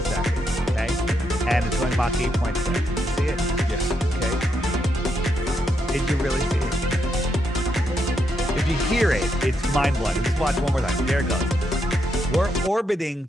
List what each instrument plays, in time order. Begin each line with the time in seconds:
Already playing: ambient pad F3
0.05 analog synth bass F1, digital synth lead C4, synth arpeggio sound F5, open hi-hat
0.15 analog synth bass F1, synth arpeggio sound F4, digital synth lead A#4, closed hi-hat
0.26 synth arpeggio sound F4, kick, clap, closed hi-hat
0.36 analog synth bass F1, synth arpeggio sound F4, closed hi-hat, high bongo
0.47 analog synth bass F1, synth arpeggio sound F#5, open hi-hat
0.57 analog synth bass F1, wobble bass A3, closed hi-hat
0.68 synth arpeggio sound F4, digital synth lead C5, kick, closed hi-hat, high bongo
0.78 analog synth bass A#1, digital synth lead F4, synth arpeggio sound F5, closed hi-hat
0.88 analog synth bass A#1, digital synth lead F4, synth arpeggio sound F4, open hi-hat
0.99 analog synth bass A#1, digital synth lead F4, synth arpeggio sound F4, closed hi-hat
1.09 digital synth lead A#4, kick, clap, closed hi-hat, high bongo
1.20 analog synth bass C2, digital synth lead F4, closed hi-hat
1.30 analog synth bass C2, digital synth lead A4, synth arpeggio sound A4, open hi-hat
1.41 analog synth bass C2, wobble bass F3, digital synth lead F4, synth arpeggio sound F4, closed hi-hat
1.51 digital synth lead F4, synth arpeggio sound C5, kick, closed hi-hat, high bongo
1.61 analog synth bass D#1, digital synth lead F#4, synth arpeggio sound F5, closed hi-hat
1.72 analog synth bass D#1, digital synth lead F4, synth arpeggio sound A4, open hi-hat
1.82 analog synth bass D#1, digital synth lead F4, synth arpeggio sound F4, closed hi-hat, high bongo
1.93 synth arpeggio sound C5, kick, clap, closed hi-hat
2.03 analog synth bass F1, closed hi-hat
2.13 analog synth bass F1, synth arpeggio sound F#4, open hi-hat
2.24 analog synth bass F1, synth arpeggio sound F5, closed hi-hat, high bongo
2.34 digital synth lead F4, synth arpeggio sound F4, kick, closed hi-hat
2.45 analog synth bass F1, digital synth lead F3, synth arpeggio sound F5, closed hi-hat, high bongo
2.55 analog synth bass F1, digital synth lead F3, synth arpeggio sound F4, open hi-hat
2.65 analog synth bass F1, digital synth lead F3, wobble bass C4, synth arpeggio sound F4, closed hi-hat
2.76 digital synth lead D#4, kick, clap, closed hi-hat, high bongo
2.86 analog synth bass F1, digital synth lead F3, closed hi-hat
2.97 analog synth bass F1, digital synth lead C4, synth arpeggio sound A4, open hi-hat
3.07 analog synth bass F1, digital synth lead F3, synth arpeggio sound F4, closed hi-hat
3.18 digital synth lead F3, wobble bass A3, synth arpeggio sound C5, kick, closed hi-hat, high bongo
3.28 analog synth bass F1, wobble bass A3, digital synth lead F4, synth arpeggio sound F5, closed hi-hat
3.38 analog synth bass F1, digital synth lead F3, synth arpeggio sound F5, open hi-hat
3.49 analog synth bass F1, digital synth lead F4, synth arpeggio sound F4, closed hi-hat
3.59 synth arpeggio sound F4, kick, clap, closed hi-hat, high bongo
3.70 analog synth bass F1, synth arpeggio sound F4, closed hi-hat
3.80 analog synth bass F1, synth arpeggio sound F#5, open hi-hat
3.91 analog synth bass F1, closed hi-hat, high bongo
4.01 synth arpeggio sound F4, digital synth lead A4, kick, closed hi-hat
4.11 analog synth bass A#1, digital synth lead C4, synth arpeggio sound F5, closed hi-hat
4.22 analog synth bass A#1, digital synth lead C4, synth arpeggio sound F4, open hi-hat
4.32 analog synth bass A#1, digital synth lead C4, wobble bass D#4, synth arpeggio sound F4, closed hi-hat, high bongo
4.43 digital synth lead F#4, kick, clap, closed hi-hat
4.53 analog synth bass C2, digital synth lead C4, closed hi-hat
4.63 analog synth bass C2, digital synth lead F4, synth arpeggio sound A4, open hi-hat
4.74 analog synth bass C2, digital synth lead C4, synth arpeggio sound F4, closed hi-hat, high bongo
4.84 digital synth lead C4, synth arpeggio sound C5, kick, closed hi-hat
4.95 analog synth bass D#1, digital synth lead A4, synth arpeggio sound F5, closed hi-hat
5.05 analog synth bass D#1, digital synth lead C4, synth arpeggio sound F5, open hi-hat, high bongo
5.16 analog synth bass D#1, synth arpeggio sound F4, digital synth lead A4, closed hi-hat
5.26 synth arpeggio sound F4, kick, clap, closed hi-hat
5.36 analog synth bass F1, synth arpeggio sound F4, closed hi-hat
5.47 analog synth bass F1, synth arpeggio sound F#5, open hi-hat, high bongo
5.57 analog synth bass F1, closed hi-hat
5.68 synth arpeggio sound F4, digital synth lead C5, kick, closed hi-hat
5.78 analog synth bass F1, digital synth lead F4, synth arpeggio sound F5, closed hi-hat
5.88 analog synth bass F1, synth arpeggio sound F4, digital synth lead F4, open hi-hat, high bongo
5.99 analog synth bass F1, wobble bass C4, synth arpeggio sound F4, digital synth lead F4, closed hi-hat
6.09 digital synth lead A#4, kick, clap, closed hi-hat
6.20 analog synth bass F1, digital synth lead F4, closed hi-hat, high bongo
6.30 analog synth bass F1, synth arpeggio sound A4, digital synth lead A4, open hi-hat
6.40 analog synth bass F1, wobble bass A3, synth arpeggio sound F4, digital synth lead F4, closed hi-hat
6.51 wobble bass A3, digital synth lead F4, synth arpeggio sound C5, kick, closed hi-hat
6.61 analog synth bass F1, digital synth lead C5, synth arpeggio sound F5, closed hi-hat, high bongo
6.72 analog synth bass F1, digital synth lead F4, synth arpeggio sound F5, open hi-hat
6.82 analog synth bass F1, synth arpeggio sound F4, digital synth lead C5, closed hi-hat
6.93 synth arpeggio sound F4, kick, clap, closed hi-hat
7.03 analog synth bass F1, synth arpeggio sound F4, closed hi-hat, high bongo
7.13 analog synth bass F1, synth arpeggio sound F#5, open hi-hat
7.24 analog synth bass F1, wobble bass A3, closed hi-hat
7.34 synth arpeggio sound F4, digital synth lead A#4, kick, closed hi-hat, high bongo
7.45 analog synth bass A#1, digital synth lead C4, synth arpeggio sound F5, closed hi-hat
7.55 analog synth bass A#1, digital synth lead C4, synth arpeggio sound F4, open hi-hat
7.65 analog synth bass A#1, digital synth lead C4, synth arpeggio sound F4, closed hi-hat
7.76 digital synth lead A4, kick, clap, closed hi-hat, high bongo
7.86 analog synth bass C2, digital synth lead C4, closed hi-hat
7.97 analog synth bass C2, digital synth lead F4, synth arpeggio sound A4, open hi-hat
8.07 analog synth bass C2, wobble bass F3, digital synth lead C4, synth arpeggio sound F4, closed hi-hat
8.18 digital synth lead C4, synth arpeggio sound C5, kick, closed hi-hat, high bongo, reverse cymbal
8.28 analog synth bass D#1, digital synth lead F4, synth arpeggio sound F5, closed hi-hat
8.38 analog synth bass D#1, digital synth lead C4, synth arpeggio sound F4, open hi-hat
8.49 analog synth bass D#1, digital synth lead D#4, synth arpeggio sound F5, closed hi-hat, high bongo
8.59 synth arpeggio sound F4, kick, clap, closed hi-hat
8.70 analog synth bass F1, closed hi-hat
8.80 analog synth bass F1, synth arpeggio sound F4, open hi-hat
8.91 analog synth bass F1, closed hi-hat, high bongo
9.01 ambient pad F3, synth arpeggio sound F4, digital synth lead F4, kick, closed hi-hat, crash, ride
9.11 analog synth bass F1, digital synth lead F3, synth arpeggio sound F5, closed hi-hat, high bongo
9.22 analog synth bass F1, digital synth lead F3, synth arpeggio sound F4, open hi-hat
9.32 analog synth bass F1, digital synth lead F3, wobble bass C4, synth arpeggio sound F4, closed hi-hat
9.43 digital synth lead D#4, kick, clap, closed hi-hat, ride, high bongo
9.53 analog synth bass F1, digital synth lead F3, closed hi-hat
9.63 analog synth bass F1, digital synth lead C4, synth arpeggio sound A4, open hi-hat
9.74 analog synth bass F1, digital synth lead F3, synth arpeggio sound F4, closed hi-hat
9.84 digital synth lead F3, wobble bass A3, synth arpeggio sound C5, kick, closed hi-hat, ride, high bongo
9.95 analog synth bass F1, wobble bass A3, digital synth lead F4, synth arpeggio sound F5, closed hi-hat
10.05 analog synth bass F1, digital synth lead F3, synth arpeggio sound F5, open hi-hat
10.15 analog synth bass F1, synth arpeggio sound F4, digital synth lead F4, closed hi-hat
10.26 synth arpeggio sound F4, kick, clap, closed hi-hat, ride, high bongo
10.36 analog synth bass F1, synth arpeggio sound F4, closed hi-hat
10.47 analog synth bass F1, synth arpeggio sound F#5, open hi-hat
10.57 analog synth bass F1, closed hi-hat, high bongo
10.68 synth arpeggio sound F4, digital synth lead A4, kick, closed hi-hat, ride
10.78 analog synth bass A#1, digital synth lead C4, synth arpeggio sound F5, closed hi-hat
10.88 analog synth bass A#1, digital synth lead C4, synth arpeggio sound F4, open hi-hat
10.99 analog synth bass A#1, digital synth lead C4, wobble bass D#4, synth arpeggio sound F4, closed hi-hat, high bongo
11.09 digital synth lead F#4, kick, clap, closed hi-hat, ride
11.20 analog synth bass C2, digital synth lead C4, closed hi-hat
11.30 analog synth bass C2, digital synth lead F4, synth arpeggio sound A4, open hi-hat
11.40 analog synth bass C2, digital synth lead C4, synth arpeggio sound F4, closed hi-hat, high bongo
11.51 digital synth lead C4, synth arpeggio sound C5, kick, closed hi-hat, ride
11.61 analog synth bass D#1, digital synth lead A4, synth arpeggio sound F5, closed hi-hat
11.72 analog synth bass D#1, digital synth lead C4, synth arpeggio sound F5, open hi-hat, high bongo
11.82 analog synth bass D#1, synth arpeggio sound F4, digital synth lead A4, closed hi-hat
11.93 synth arpeggio sound F4, kick, clap, closed hi-hat, ride
12.03 analog synth bass F1, synth arpeggio sound F4, closed hi-hat
12.13 analog synth bass F1, synth arpeggio sound F#5, open hi-hat, high bongo
12.24 analog synth bass F1, closed hi-hat
12.34 synth arpeggio sound F4, digital synth lead A#4, kick, closed hi-hat, ride
12.45 analog synth bass F1, digital synth lead C4, synth arpeggio sound F5, closed hi-hat
12.55 analog synth bass F1, digital synth lead C4, synth arpeggio sound F4, open hi-hat, high bongo